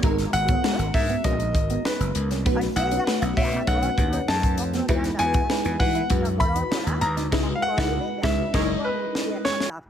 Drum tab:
CC |----------------|----------------|----------------|x-------x-------|
HH |xxxx-xoxxxxx-xxx|xxxx-xoxxxxx-xxx|xxxx-xoxxxxx-xxx|----------------|
SD |-o--o-------o--o|-o--o-------o--o|-o--o-------o--o|o--o--o-o---o-oo|
BD |o--o--o-o-o-----|o-----o-o-o--o--|o--o--o-o-o-----|o--o--o-o-------|